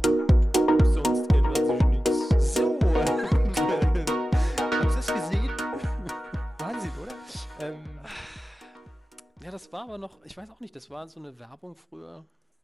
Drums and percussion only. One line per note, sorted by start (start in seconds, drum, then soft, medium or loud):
0.04 closed hi-hat medium
0.29 kick loud
0.54 closed hi-hat medium
0.80 kick loud
1.05 closed hi-hat medium
1.30 kick loud
1.55 closed hi-hat medium
1.80 kick loud
2.06 closed hi-hat medium
2.31 kick loud
2.56 closed hi-hat medium
2.81 kick loud
3.07 closed hi-hat medium
3.32 kick loud
3.57 closed hi-hat medium
3.82 kick loud
4.07 closed hi-hat medium
4.33 kick loud
4.58 closed hi-hat medium
4.83 kick loud
5.08 closed hi-hat medium
5.33 kick loud
5.59 closed hi-hat medium
5.84 kick medium
6.09 closed hi-hat medium
6.34 kick loud
6.59 closed hi-hat medium
6.85 kick medium
7.10 closed hi-hat medium
7.35 kick loud
7.60 closed hi-hat medium
7.85 kick loud
8.11 closed hi-hat medium
8.36 kick loud
8.61 closed hi-hat medium
8.86 kick loud
9.12 closed hi-hat medium
9.37 kick loud
9.62 closed hi-hat medium
9.87 kick medium
10.12 closed hi-hat medium
10.38 kick loud
10.63 closed hi-hat medium
10.88 kick medium
11.02 closed hi-hat soft
11.13 closed hi-hat medium